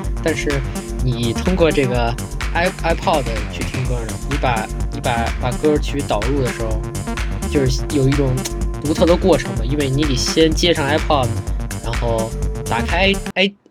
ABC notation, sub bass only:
X:1
M:4/4
L:1/16
Q:"Swing 16ths" 1/4=126
K:C
V:1 name="Sub bass" clef=bass
G,,, z2 F,,, z3 G,,,3 z D,,2 z D,,, z | G,,, z2 F,,, z3 G,,,3 z G,,,2 z D,,, z | G,,, z2 F,,, z3 G,,,3 z D,,2 z D,,, z | G,,, z2 F,,, z3 G,,,3 z G,,, z2 D,, z |
G,,, z2 F,,, z3 G,,,3 z D,,2 z D,,, z | G,,, z2 F,,, z3 G,,,3 z3 G,,2 z | G,,, z2 F,,, z3 G,,,3 z D,,2 z D,,, z |]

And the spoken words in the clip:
但是你通过这个 i iPod 去听歌呢，你把你把把歌曲导入的时候，就是有一种 独特的过程嘛，因为你得先接上 iPod，然后 打开 i i